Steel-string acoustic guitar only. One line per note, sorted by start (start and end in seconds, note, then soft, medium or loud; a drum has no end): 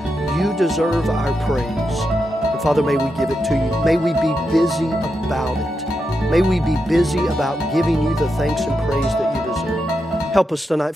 0.00 0.71 A3 medium
0.06 1.78 D3 medium
0.06 0.48 F#4 medium
0.28 1.76 D4 medium
0.50 0.92 F#4 medium
0.72 2.00 A3 medium
0.93 1.76 F#4 medium
1.35 1.55 C#3 medium
1.55 1.77 B2 medium
1.78 3.07 A2 medium
1.78 muted steel-string acoustic guitar stroke medium
2.01 3.71 A3 medium
2.22 3.28 E4 medium
2.42 3.47 E3 medium
2.63 muted steel-string acoustic guitar stroke medium
3.06 3.50 E2 medium
3.29 3.94 E4 medium
3.51 4.79 A2 medium
3.51 4.37 C#4 medium
3.71 5.86 A3 medium
3.95 5.23 E4 medium
4.16 5.21 E3 medium
4.38 4.50 B3 medium
4.50 5.24 C#4 medium
4.79 5.01 B2 medium
5.01 5.23 C#3 medium
5.23 6.94 D3 medium
5.23 5.64 F#4 medium
5.43 6.93 D4 medium
5.64 6.08 F#4 medium
5.86 7.21 A3 medium
6.09 6.73 F#4 medium
6.51 6.95 A2 medium
6.74 muted steel-string acoustic guitar stroke medium
6.95 8.69 D3 medium
6.95 7.39 F#4 medium
7.18 7.30 B3 medium
7.30 8.70 D4 medium
7.40 7.81 F#4 medium
7.61 8.90 A3 medium
7.82 8.47 F#4 medium
8.26 8.69 A2 medium
8.47 8.57 E4 medium
8.57 8.68 F#4 medium
8.70 10.00 A2 medium
8.70 9.56 C#4 medium
8.91 9.02 G3 medium
9.02 10.38 A3 medium
9.12 10.18 E4 medium
9.32 10.38 E3 medium
9.56 10.38 C#4 medium
9.98 10.38 E2 medium
10.20 10.38 E4 medium